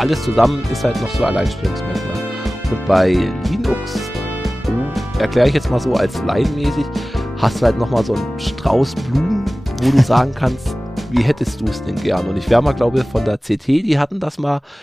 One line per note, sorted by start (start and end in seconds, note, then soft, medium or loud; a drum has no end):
0.00 0.41 A#2 medium
0.00 0.61 D4 medium
0.00 0.61 F4 medium
0.00 0.65 A4 medium
0.13 0.57 F1 medium
0.13 0.54 A#3 medium
0.13 0.54 D4 medium
0.13 0.54 F4 medium
0.13 0.54 A4 medium
0.13 closed hi-hat loud
0.45 kick medium
0.45 snare loud
0.45 closed hi-hat medium
0.64 1.07 A1 loud
0.64 1.41 A2 medium
0.64 0.71 C4 soft
0.64 1.04 C#4 medium
0.64 1.04 E4 medium
0.64 1.05 G4 medium
0.64 1.05 A4 medium
0.64 kick loud
0.64 closed hi-hat medium
0.70 1.07 C#4 medium
0.95 snare loud
0.95 closed hi-hat medium
1.05 1.61 C#4 medium
1.05 1.61 E4 medium
1.05 1.51 A4 loud
1.14 1.46 F1 medium
1.14 1.54 C#4 medium
1.14 1.54 E4 medium
1.14 1.55 G4 medium
1.14 1.55 A4 medium
1.14 kick medium
1.14 closed hi-hat medium
1.45 1.62 G1 medium
1.45 kick medium
1.45 snare loud
1.45 closed hi-hat medium
1.56 1.65 A#4 medium
1.64 2.07 A1 medium
1.64 2.42 A2 medium
1.64 2.05 C4 medium
1.64 2.05 D4 medium
1.64 1.73 E4 medium
1.64 3.42 F4 medium
1.64 2.06 A4 medium
1.64 3.42 C5 loud
1.64 kick loud
1.64 closed hi-hat medium
1.72 2.08 F4 medium
1.95 snare loud
1.95 closed hi-hat medium
2.14 2.57 A2 loud
2.14 2.54 C4 medium
2.14 2.55 D4 medium
2.14 2.55 F4 medium
2.14 2.55 A4 medium
2.14 closed hi-hat loud
2.45 kick medium
2.45 snare loud
2.45 closed hi-hat medium
2.64 3.07 D2 medium
2.64 3.05 C4 medium
2.64 3.05 D4 medium
2.64 3.05 F4 medium
2.64 3.06 A4 medium
2.64 kick loud
2.64 closed hi-hat medium
2.95 snare loud
2.95 closed hi-hat medium
3.14 3.40 G1 medium
3.14 3.55 C4 medium
3.14 3.55 D4 medium
3.14 3.55 F4 medium
3.14 3.55 A4 loud
3.14 kick medium
3.14 closed hi-hat medium
3.45 3.62 F1 medium
3.45 kick medium
3.45 snare loud
3.45 closed hi-hat medium
3.64 4.07 G1 loud
3.64 4.42 G2 medium
3.64 3.72 A3 medium
3.64 3.96 D4 medium
3.64 4.05 D4 medium
3.64 3.96 F4 medium
3.64 4.05 F4 medium
3.64 4.05 G4 medium
3.64 3.94 B4 loud
3.64 kick loud
3.64 closed hi-hat loud
3.70 4.07 B3 medium
3.95 4.63 D4 medium
3.95 4.92 F4 medium
3.95 4.66 A4 loud
3.95 snare loud
3.95 closed hi-hat medium
4.14 4.41 A1 medium
4.14 4.54 B3 medium
4.14 4.54 D4 medium
4.14 4.55 F4 medium
4.14 4.23 G4 medium
4.14 closed hi-hat loud
4.22 4.58 A4 medium
4.45 4.62 B1 loud
4.45 kick medium
4.45 snare loud
4.45 closed hi-hat medium
4.64 4.91 A1 medium
4.64 5.04 B3 medium
4.64 5.61 B3 medium
4.64 5.61 D4 medium
4.64 5.05 D4 medium
4.64 5.05 F4 medium
4.64 5.05 G4 medium
4.64 5.12 G4 medium
4.64 kick loud
4.64 closed hi-hat medium
4.95 5.12 G1 loud
4.95 snare loud
4.95 closed hi-hat medium
5.14 5.41 A1 medium
5.14 5.55 B3 medium
5.14 5.55 D4 medium
5.14 5.46 F4 medium
5.14 5.55 F4 medium
5.14 5.55 G4 medium
5.14 kick medium
5.14 closed hi-hat medium
5.45 5.62 B1 medium
5.45 6.41 G3 medium
5.45 6.41 A#3 medium
5.45 6.15 E4 medium
5.45 kick medium
5.45 snare loud
5.45 closed hi-hat medium
5.65 6.07 C2 loud
5.65 6.42 C3 medium
5.65 6.05 A#3 medium
5.65 6.05 C4 medium
5.65 6.05 E4 medium
5.65 6.05 G4 medium
5.65 kick loud
5.65 closed hi-hat medium
5.94 snare loud
5.94 closed hi-hat medium
6.14 6.47 E2 medium
6.14 6.54 A#3 medium
6.14 6.55 C4 medium
6.14 6.55 E4 medium
6.14 6.55 G4 medium
6.14 closed hi-hat loud
6.44 6.62 A1 medium
6.44 kick medium
6.44 snare loud
6.44 closed hi-hat medium
6.64 7.07 A#1 medium
6.64 7.04 A#3 medium
6.64 7.04 C4 medium
6.64 7.05 E4 medium
6.64 7.05 A#4 loud
6.64 kick loud
6.64 closed hi-hat loud
6.95 snare loud
6.95 closed hi-hat medium
7.14 7.57 G1 medium
7.14 7.54 A#3 medium
7.14 7.54 C4 medium
7.14 7.55 E4 medium
7.14 7.55 G4 medium
7.14 kick medium
7.14 snare medium
7.46 snare medium
7.55 snare medium
7.64 8.08 C2 medium
7.64 8.42 C3 medium
7.64 8.04 A#3 medium
7.64 8.05 C4 medium
7.64 8.05 E4 medium
7.64 8.05 G4 medium
7.64 kick loud
7.64 closed hi-hat medium
7.96 snare loud
7.96 closed hi-hat medium
8.14 8.58 D2 medium
8.14 8.54 A#3 medium
8.14 8.55 C4 medium
8.14 8.55 E4 medium
8.14 8.55 A#4 medium
8.14 closed hi-hat medium
8.46 kick medium
8.46 snare loud
8.46 closed hi-hat medium
8.65 9.08 E2 medium
8.65 9.05 A#3 medium
8.65 9.05 C4 medium
8.65 9.06 E4 medium
8.65 8.73 G#4 medium
8.65 kick loud
8.65 closed hi-hat medium
8.72 9.09 A4 medium
8.96 snare loud
8.96 closed hi-hat medium
9.15 9.41 F1 medium
9.15 9.55 A#3 medium
9.15 9.55 C4 medium
9.15 9.56 E4 medium
9.15 9.56 A4 medium
9.15 kick medium
9.15 closed hi-hat medium
9.46 9.63 G1 medium
9.46 kick medium
9.46 snare medium
9.46 closed hi-hat medium
9.66 10.09 F1 medium
9.66 10.05 A3 medium
9.66 10.06 D4 medium
9.66 10.06 F4 medium
9.66 9.97 G4 medium
9.66 kick loud
9.66 closed hi-hat medium
9.97 10.16 C5 medium
9.97 10.15 F5 medium
9.97 snare loud
9.97 closed hi-hat medium
10.16 10.42 G1 medium
10.16 10.45 A4 medium
10.16 10.45 D5 medium
10.16 closed hi-hat loud
10.46 10.63 F1 medium
10.46 10.66 G4 soft
10.46 10.94 C5 medium
10.46 kick medium
10.46 snare loud
10.46 closed hi-hat medium
10.66 11.16 A1 loud
10.66 11.43 A2 medium
10.66 11.06 A3 medium
10.66 11.06 C#4 medium
10.66 11.06 F4 medium
10.66 11.06 G4 medium
10.66 kick loud
10.66 closed hi-hat medium
10.97 snare medium
10.97 closed hi-hat medium
11.16 11.42 C#2 medium
11.16 11.46 G4 medium
11.16 11.45 C#5 medium
11.16 kick medium
11.16 closed hi-hat medium
11.47 11.64 C2 medium
11.47 11.95 D#4 medium
11.47 11.95 A4 medium
11.47 kick medium
11.47 snare medium
11.47 closed hi-hat medium
11.66 12.09 D2 medium
11.66 12.43 D3 medium
11.66 12.06 D4 medium
11.66 12.06 E4 medium
11.66 12.06 F4 medium
11.66 12.06 C5 medium
11.66 kick loud
11.66 closed hi-hat medium
11.96 snare loud
11.96 closed hi-hat medium
12.16 12.42 E2 medium
12.16 12.56 D4 medium
12.16 12.56 E4 medium
12.16 12.56 F4 medium
12.16 12.57 C5 medium
12.16 closed hi-hat medium
12.47 12.64 F2 medium
12.47 12.65 A5 medium
12.47 kick medium
12.47 snare medium
12.47 closed hi-hat medium
12.66 13.16 C2 medium
12.66 13.06 D4 medium
12.66 13.06 E4 medium
12.66 13.07 F4 medium
12.66 13.07 G4 medium
12.66 13.13 G5 medium
12.66 kick loud
12.66 closed hi-hat medium
12.96 snare medium
12.96 closed hi-hat medium
13.16 13.34 E2 medium
13.16 13.34 D4 medium
13.16 13.34 F4 medium
13.16 13.34 D5 medium
13.16 13.34 E5 medium
13.16 13.34 F5 medium
13.16 kick medium
13.16 closed hi-hat medium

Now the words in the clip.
alles zusammen ist halt noch so Alleinstellungsmerkmal. Und bei Linux oh, erkläre ich jetzt mal so als laienmäßig, hast du halt nochmal so einen Strauß Blumen, wo du sagen kannst, wie hättest du es denn gern? Und ich wäre mal, glaube von der CT, die hatten das mal,